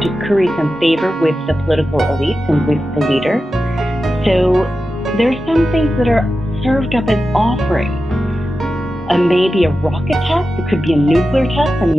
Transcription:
Already playing: F#1 C#3 F3 G#3 A#3 C#4 F4 C#5
0.47 C#4 A#4
0.97 C#4 A#4
1.50 F#1
1.99 F#1 A#4 F#5
2.52 F3 G#3 A#3
3.01 F#4 D#5
3.53 A#1 F4 C#5
3.78 G#4 F5
4.03 G#1 B2 D#3 G#3 B3 D#4 G#4 D#5
4.54 F4 C#5
5.05 G#4 C#5
5.55 G#1 D#4 B4
6.08 G#1 A#5
7.08 B1 G#4 D#5
7.59 C#2 F4 C#5
8.10 F#1 C#3 F#3 G#3 A#3 F4
8.60 C#4 A#4
9.11 C#4 A#4
9.63 F#1
10.13 F#1 D#4 A#4 F#5
11.08 F5
11.15 A#1 F#4 D#5
11.66 G#1 F#4 C#5

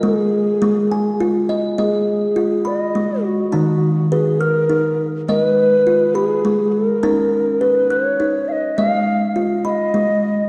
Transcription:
Already playing: D#5
0.03 G#3 G#4
0.62 G#3
0.91 G#5
1.20 F4
1.49 D#5
1.78 G#3 G#4 D#5
2.36 F4
2.65 D#5 B5
2.95 G#3
3.24 F#4
3.52 D#3 D#4 A#5
4.12 G#4 B4
4.40 A#4 F6
4.70 D#4
5.28 G#3 A#4 D#5
5.40 B4
5.87 F4
6.15 G4 B5
6.27 G#4
6.45 G#3
6.72 A#4
7.03 C#4 D#4 A#5
7.61 B4
7.90 C#5 F#6
8.20 D#4
8.48 D#5 F5
8.77 G#3 D#5 E5
8.89 F5
9.36 F4
9.65 D#5 B5
9.94 G#3

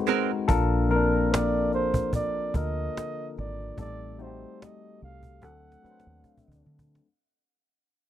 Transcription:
Already playing: G#3 C4 D#4 F#4 B4 C5
0.07 G#3 C4 F#4 A#4, cajon slap
0.31 cajon slap
0.48 A#1 A#3 D4 F4 A4 A#4, cajon bass
0.71 cajon slap
0.89 F3 A#3 C4 F4 A#4, cajon slap
0.96 D4
1.13 cajon slap
1.32 D5, cajon slap
1.54 cajon slap
1.73 C5, cajon slap
1.94 cajon bass, cajon slap
2.13 D5, cajon bass
2.39 cajon slap
2.54 D2 D3 A#3 F4 A4 A#4 D#5, cajon bass
2.78 cajon slap
2.97 cajon slap
3.37 G#1 D5, cajon slap
3.60 cajon slap
3.77 A1 G3 A3 C4 D#4 A4 D5, cajon bass
4.18 G3 A3 C4 D#4 F#4 C5, cajon slap
4.27 G4
4.42 cajon slap
4.62 D#5, cajon slap
4.82 cajon slap
5.01 C2 F5, cajon slap
5.23 cajon bass, cajon slap
5.41 D2 F#3 A3 C4 D4 A4 F#5, cajon bass, cajon slap
5.65 cajon slap
5.72 cajon slap
5.82 F#3 A3 C4 D4 B4, muted fingered electric bass stroke, cajon slap
5.86 cajon slap
5.91 C5
6.00 cajon slap
6.07 D#2
6.24 cajon bass, cajon slap
6.37 cajon bass
6.48 D2, cajon bass, cajon slap
6.65 D3, cajon slap
6.79 cajon bass
6.89 cajon slap
6.95 cajon slap

